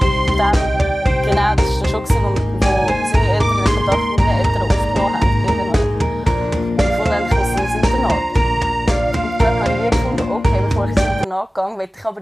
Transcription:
Already playing: C3 G3 D#4
0.01 C2 C3 G3 C4 D#4 G4 C5 C6, kick, floor tom
0.27 C4 D#4 G4, floor tom
0.53 G3 C4 D#4 G4 D#5 G5, kick, snare, floor tom
0.79 C4 D#4 G4 D5, floor tom
1.05 C2 C3 G3 C4 D#4 G4 C5, kick, floor tom
1.31 C4 D#4 G4 C5, floor tom
1.57 G3 C4 D#4 G4 A#4, kick, snare, floor tom
1.84 C4 D#4 G4 C5, floor tom
2.09 G#1 G#3 A#3 D#4 G#4 A#4, kick, floor tom
2.36 A#3 D#4 G#4, floor tom
2.61 G#3 A#3 D#4 G#4 D5 G#5, kick, snare, floor tom
2.88 A#3 D#4 G#4 C5, floor tom
3.14 G#1 G#3 A#3 D#4 G#4 A#4 A#5, kick, floor tom
3.39 A#3 D#4 G#4 A#4 D6, floor tom
3.66 G#3 A#3 D#4 G#4 C6, kick, snare, floor tom
3.92 A#3 D#4 G#4 A#4, floor tom
4.18 G#1 G#3 A#3 D#4 G#4 A#4 A#5, kick, floor tom
4.44 A#3 D#4 G#4, floor tom
4.70 G#3 A#3 D#4 G#4 D5 A#5, kick, snare, floor tom
4.95 A#3 D#4 G#4 C5, floor tom
5.22 G#1 G#3 A#3 D#4 G#4 A#4, kick, floor tom
5.48 G1 A#3 D#4 G#4 A#4, floor tom
5.74 G#1 G#3 A#3 D#4 G#4, kick, snare, floor tom
6.00 A#1 A#3 D#4 G#4 A#4, floor tom
6.26 A#1 A#2 D3 F3 A#3 D4 F4 A#4, kick, floor tom
6.52 F3 A#3 D4 A#4, floor tom
6.79 F3 A#3 D4 A#4 D5 F5, kick, snare, floor tom
7.04 F3 A#3 D4 A#4 C5, floor tom
7.30 A#1 A#2 D3 F3 A#3 D4 A#4 G5, kick, floor tom
7.56 F3 A#3 D4 A#4 C5 G#5, floor tom
7.83 F3 A#3 D4 A#4 A#5, kick, snare, floor tom
8.08 F3 A#3 D4 A#4 C5, floor tom
8.34 A#1 A#2 D3 F3 A#3 D4 A#4 A#5, kick, floor tom
8.60 F3 A#3 D4 A#4, floor tom
8.87 F3 A#3 D4 A#4 D5 F5, kick, snare, floor tom
9.12 F3 A#3 D4 A#4 C5, floor tom
9.39 A#1 A#2 D3 F3 A#3 D4 A#4, kick, floor tom
9.65 F3 A#3 D4 A#4 C5, floor tom
9.92 F3 A#3 D4 A#4, kick, snare, floor tom
10.18 F3 A#3 D4 A#4 C5, floor tom
10.44 G#1 G#3 A#3 D#4 G#4 A#4, kick, floor tom
10.70 A#3 D#4 G#4, floor tom
10.97 G#3 A#3 D#4 G#4 D5 G5, kick, snare, floor tom

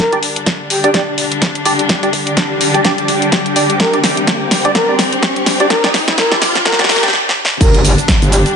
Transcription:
0.00 D3 G3 D4 A#4, riser
0.13 D4 G4 D5, closed hi-hat
0.23 open hi-hat
0.36 closed hi-hat
0.41 D6
0.46 kick, snare, closed hi-hat
0.70 G4, open hi-hat
0.83 D4 G4 D5 G5, closed hi-hat
0.94 D4 G4 D5, kick, snare, closed hi-hat
1.18 open hi-hat
1.32 closed hi-hat
1.42 kick, snare, closed hi-hat
1.55 closed hi-hat
1.65 D4 G4 D5, open hi-hat
1.79 closed hi-hat
1.89 kick, snare, closed hi-hat
2.03 D4 G4 D5, closed hi-hat
2.13 kick, open hi-hat
2.27 closed hi-hat
2.37 kick, snare, closed hi-hat
2.61 open hi-hat
2.74 D4 G4 D5, closed hi-hat
2.84 D4 G4 D5, kick, snare, closed hi-hat
2.98 closed hi-hat
3.08 open hi-hat
3.22 closed hi-hat
3.32 kick, snare, closed hi-hat
3.46 closed hi-hat
3.56 D4 G4 D5, open hi-hat
3.70 closed hi-hat
3.80 C4 A#4, kick, snare, closed hi-hat
3.93 D4 G4 D5, closed hi-hat
4.04 snare, open hi-hat
4.17 closed hi-hat
4.27 kick, snare, closed hi-hat
4.51 snare, open hi-hat
4.65 D4 G4 D5, closed hi-hat
4.75 A#4, kick, snare, closed hi-hat
4.89 D4 G4 D5
4.99 snare, open hi-hat
5.13 closed hi-hat
5.23 kick, snare, closed hi-hat
5.36 closed hi-hat
5.46 snare, open hi-hat
5.60 D4 G4 D5, closed hi-hat
5.70 A#4, kick, snare, closed hi-hat
5.84 D4 G4 D5, snare, closed hi-hat
5.94 kick, snare, open hi-hat
6.08 snare, closed hi-hat
6.18 A#4, kick, snare, closed hi-hat
6.32 D4 G4 D5, snare
6.42 snare, open hi-hat
6.55 snare, closed hi-hat
6.65 A#4, kick, snare, closed hi-hat
6.72 snare
6.79 D4 G4 D5, snare, closed hi-hat
6.84 snare
6.89 A#4, snare, open hi-hat
6.96 snare
7.03 D4 G4 D5, snare, closed hi-hat
7.08 snare
7.13 snare
7.29 snare
7.45 snare
7.61 G1 D3 G3 D4 A#4, kick, closed hi-hat, crash, impact, shaker
7.74 closed hi-hat
7.85 open hi-hat, shaker
7.98 closed hi-hat, shaker
8.08 kick, snare, closed hi-hat, shaker
8.22 G1, closed hi-hat, shaker
8.32 G4, open hi-hat, shaker
8.46 G4, closed hi-hat, shaker

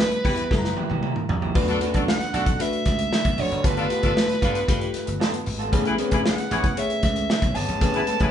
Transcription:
Already playing: G3 C#4 E4 B4
0.11 muted clean electric guitar stroke, closed hi-hat
0.24 E2 B3 E4 G4 B4, kick, open hi-hat
0.37 muted clean electric guitar stroke, closed hi-hat
0.51 F#1 G3 E4 F#4 A4, muted clean electric guitar stroke, kick, snare
0.58 A#5
0.64 muted clean electric guitar stroke, snare
0.76 A#3 E4 G4, high tom
0.90 E1 A#3 E4 G4, high tom
1.02 A#3 E4 G4, mid tom
1.15 muted clean electric guitar stroke, mid tom
1.29 A#1, muted clean electric guitar stroke, floor tom
1.42 A#3 E4 G4, floor tom
1.54 B1 A3 D4 F#4 B4, kick, splash
1.68 D4 F#4 A4, muted clean electric guitar stroke, closed hi-hat
1.81 A3 C#4 D4 F#4 B4, closed hi-hat
1.87 D4
1.94 B1 A3 D4 F#4 A4, kick, closed hi-hat
2.08 F#5, snare
2.20 muted clean electric guitar stroke, snare, closed hi-hat
2.33 B1 A3 D4 F#4 A4, closed hi-hat
2.46 muted clean electric guitar stroke, kick, closed hi-hat
2.59 A3 D4 F#4 B4 E5, muted clean electric guitar stroke, closed hi-hat
2.72 muted clean electric guitar stroke, closed hi-hat
2.85 C#2, kick, snare, closed hi-hat
2.99 muted clean electric guitar stroke, closed hi-hat
3.12 muted clean electric guitar stroke, snare
3.25 B1, muted clean electric guitar stroke, kick, closed hi-hat
3.37 F1 A3 D4 F#4 C#5, open hi-hat
3.51 F#1 A3 D4 F#4, closed hi-hat
3.63 G1 A3 B3 F4 G4 A4 B4, kick, closed hi-hat
3.77 D4 F4 A4, muted clean electric guitar stroke, closed hi-hat
3.89 A3 B3 F4 G4 B4, closed hi-hat
4.02 G1 B3 D4 F4 A4, kick, closed hi-hat
4.17 snare
4.28 muted clean electric guitar stroke, snare, closed hi-hat
4.41 G2 B3 D4 F4 A4 B4, kick, closed hi-hat
4.54 muted clean electric guitar stroke, closed hi-hat
4.67 G2 A3 F4 G4 B4, muted clean electric guitar stroke, kick, closed hi-hat
4.80 muted clean electric guitar stroke, closed hi-hat
4.94 snare, closed hi-hat
5.06 G1, muted clean electric guitar stroke, closed hi-hat
5.20 B3 F4 A4, snare
5.33 muted clean electric guitar stroke, closed hi-hat
5.46 G#1, muted clean electric guitar stroke, open hi-hat
5.59 B3 F4 A4, closed hi-hat
5.72 A1 A3 B3 C#4 G#4 B4, kick, closed hi-hat
5.85 E4 G#4 B4, muted clean electric guitar stroke, closed hi-hat
5.98 A3 B3 C4 C#4 G#4 B4, closed hi-hat
6.05 C#4
6.11 A1 B3 C#4 E4 G#4 B4, kick, closed hi-hat
6.26 F#5, snare
6.38 muted clean electric guitar stroke, snare, closed hi-hat
6.51 A1 B3 C#4 E4 G#4 C#5, closed hi-hat
6.64 muted clean electric guitar stroke, kick, closed hi-hat
6.76 A3 C#4 G#4 C#5 E5, muted clean electric guitar stroke, closed hi-hat
6.90 muted clean electric guitar stroke, closed hi-hat
7.03 C#2 E5, kick, snare, closed hi-hat
7.16 muted clean electric guitar stroke, closed hi-hat
7.29 muted clean electric guitar stroke, snare
7.42 B1, muted clean electric guitar stroke, kick, closed hi-hat
7.55 G1 B3 C#4 G#4 A5, open hi-hat
7.68 G#1 B3 C#4 G#4, closed hi-hat
7.81 A1 A3 B3 C#4 G#4 B4, kick, closed hi-hat
7.94 E4 G#4 B4, muted clean electric guitar stroke, closed hi-hat
8.07 G#3 A3 B3 C#4 A4 B4, closed hi-hat
8.20 A1 B3 C#4 E4 G#4 B4, kick, closed hi-hat

